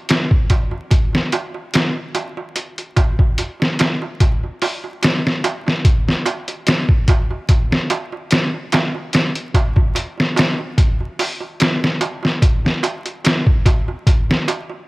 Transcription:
0.09 snare, closed hi-hat, darbuka tek
0.31 kick, darbuka tek
0.50 kick, closed hi-hat, darbuka tek
0.71 darbuka tek
0.91 kick, closed hi-hat, darbuka tek
1.13 snare, darbuka tek
1.32 closed hi-hat, darbuka tek
1.54 darbuka tek
1.74 snare, closed hi-hat, darbuka tek
1.95 darbuka tek
2.15 closed hi-hat, darbuka tek
2.37 darbuka tek
2.56 closed hi-hat, darbuka tek
2.78 closed hi-hat, darbuka tek
2.96 kick, closed hi-hat, darbuka tek
3.19 kick, darbuka tek
3.38 closed hi-hat, darbuka tek
3.60 snare, darbuka tek
3.79 snare, closed hi-hat, darbuka tek
4.02 darbuka tek
4.20 kick, closed hi-hat, darbuka tek
4.44 darbuka tek
4.62 open hi-hat, darbuka tek
4.84 darbuka tek
5.03 snare, closed hi-hat, darbuka tek
5.25 snare, darbuka tek
5.44 closed hi-hat, darbuka tek
5.67 snare, darbuka tek
5.85 kick, closed hi-hat, darbuka tek
6.08 snare, darbuka tek
6.26 closed hi-hat, darbuka tek
6.48 closed hi-hat, darbuka tek
6.67 snare, closed hi-hat, darbuka tek
6.88 kick, darbuka tek
7.08 kick, closed hi-hat, darbuka tek
7.31 darbuka tek
7.49 kick, closed hi-hat, darbuka tek
7.71 snare, darbuka tek
7.90 closed hi-hat, darbuka tek
8.13 darbuka tek
8.31 snare, closed hi-hat, darbuka tek
8.54 darbuka tek
8.72 snare, closed hi-hat, darbuka tek
8.95 darbuka tek
9.13 snare, closed hi-hat, darbuka tek
9.36 closed hi-hat, darbuka tek
9.54 kick, closed hi-hat, darbuka tek
9.76 kick, darbuka tek
9.95 closed hi-hat, darbuka tek
10.18 snare, darbuka tek
10.36 snare, closed hi-hat, darbuka tek
10.58 darbuka tek
10.78 kick, closed hi-hat, darbuka tek
11.00 darbuka tek
11.19 open hi-hat, darbuka tek
11.41 darbuka tek
11.60 snare, closed hi-hat, darbuka tek
11.82 snare, darbuka tek
12.01 closed hi-hat, darbuka tek
12.23 snare, darbuka tek
12.42 kick, closed hi-hat, darbuka tek
12.65 snare, darbuka tek
12.83 closed hi-hat, darbuka tek
13.06 closed hi-hat, darbuka tek
13.24 snare, closed hi-hat, darbuka tek
13.46 kick, darbuka tek
13.66 kick, closed hi-hat, darbuka tek
13.88 darbuka tek
14.07 kick, closed hi-hat, darbuka tek
14.29 snare, darbuka tek
14.48 closed hi-hat, darbuka tek
14.69 darbuka tek

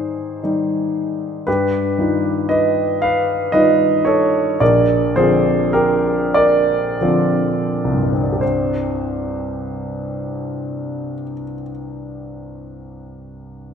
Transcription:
Already playing: G#2 D#3 G3 D#4 G#4 C5
0.43 D#3 G3 D#4
1.47 G2 G4 B4
1.98 D#3 G3 D#4 F4
2.49 B4 D#5
3.02 B4 F5
3.52 D#3 G3 D#4 F4 B4 D#5
4.05 A4 C#5
4.60 A#1 A#4 D5
5.16 D3 F3 C4 F4 G#4 C5
5.73 G4 A#4
6.34 A#4 D5
7.01 D3 F3 C4 F4
7.84 C2
7.93 G2
8.03 G3
8.13 C4
8.23 D4
8.32 G4
8.41 C5

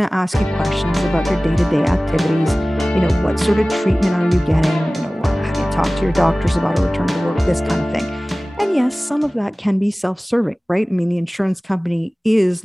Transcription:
0.34 G1 G2 G3 A3 D4 G4 A4 D5 G5 A5, kick, closed hi-hat
0.65 closed hi-hat
0.84 F3 F4
0.94 G3 G4, snare, closed hi-hat
1.25 G2 G3 A3 D4 D5, closed hi-hat
1.57 kick, closed hi-hat
1.77 D3 D4
1.87 G1, kick, closed hi-hat
2.05 F3 F4
2.17 G3 G4, snare, closed hi-hat
2.46 D2 A3 D4 F4 F5 A5, kick
2.50 closed hi-hat
2.77 A3 D4 F4 A4, closed hi-hat
3.10 kick, closed hi-hat
3.28 G3 G4
3.39 A3 A4, snare, closed hi-hat
3.69 A3 D4 F4, closed hi-hat
3.90 kick
4.03 closed hi-hat
4.20 F3 F4
4.31 D2, kick, closed hi-hat
4.51 G3 G4, kick
4.62 F3 F4, snare, closed hi-hat
4.95 closed hi-hat
5.24 G1 G2 G3 A3 D4 D5 G5 A5, kick, closed hi-hat
5.55 closed hi-hat
5.84 snare, closed hi-hat
6.15 G2 G3 A3 D4 D5, closed hi-hat
6.47 kick, closed hi-hat
6.76 G1, kick, closed hi-hat
7.08 snare, closed hi-hat
7.35 D2 A3 D4 F4 F5 A5, kick
7.40 closed hi-hat
7.67 A3 D4 F4, closed hi-hat
7.99 closed hi-hat
8.29 snare, closed hi-hat
8.59 A3 D4 F4, closed hi-hat
8.92 closed hi-hat
9.21 D2, closed hi-hat
9.53 snare, closed hi-hat
9.85 closed hi-hat

